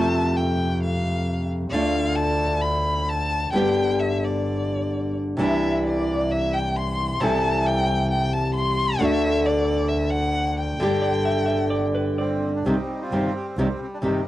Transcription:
Already playing: F2 C3 A3 C4 F4 A5
0.37 G5
0.83 F5
1.71 D2 D3 A3 D4 F5
1.75 F4
2.15 A5
2.62 B5
3.09 A5
3.53 G1 D3 G3 B3 G4 G5
3.99 E5
4.24 D5
5.37 C2 C3 E3 G3 D4 E4
5.41 E5
5.86 D5
6.31 E5
6.53 G5
6.76 C6
7.20 C2 C3 E3 G3 C4 E4 A5
7.24 A4
7.66 G5
8.11 G5
8.33 A5
8.54 C6
8.99 D2 D3 A3 D4 F#4 E5
9.46 D5
9.88 E5
10.10 F#5
10.57 G5
10.79 G1 D3 G3 G4
11.02 D5
11.25 E5
11.46 E5
11.70 D5
11.95 B4
12.18 G3 C4 D5
12.56 D4
12.65 C2 C3 D#3 G3 C4 G4
12.69 G3 C4 D#4
13.02 C4 F4
13.11 G1 C3 D#3 G3 C4 G4
13.37 G4
13.57 C2 C3 D#3 G3 C4 D#4 G4
13.82 C4
13.94 D4
14.02 G1 C3 D#3 G3 C4 D#4 G4

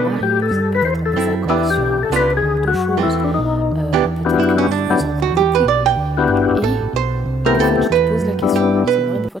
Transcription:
Already playing: B2 D#3 A3 D4
0.20 A2 G4
0.42 A4
0.51 G2
0.74 B4
0.82 E2 C5
1.06 A4
1.13 F#2 C4 E4
1.46 E2 E3 B3 D4 G4
1.50 E4
1.70 G4
1.77 B1
1.99 B1
2.03 A4
2.10 C#2 B3 D4 F4
2.16 B4
2.37 G#4
2.42 D2
2.68 F#4
2.74 F#2
2.97 E3 A3 C4
3.03 E4
3.07 E2
3.24 D4
3.34 D#4
3.39 B1
3.72 D#2
3.93 E3 B3 D4 G4
4.05 E2
4.25 B3 D4 E4 F#4 G4
4.37 F#2 E4
4.58 C#4
4.68 G2 D4
4.90 G2 F#3 B3 D4 E4 G4
5.00 D2
5.22 F#4
5.32 E2
5.37 G4
5.55 B4
5.65 B1 D5
5.86 G5
5.96 D2
6.17 B3 D4 E4 F#4 G4
6.29 G1
6.50 G1
6.62 A1 A4
6.82 A1
6.93 B1 C5
7.26 C2
7.45 A3 B3 C4 E4 G4 A#4
7.57 D2 A4
7.78 D2
7.90 E2 B4
8.21 F#2
8.41 F#2 G3 B3 D4 E4
8.52 G2 G4
8.84 B2 B4
9.16 A2

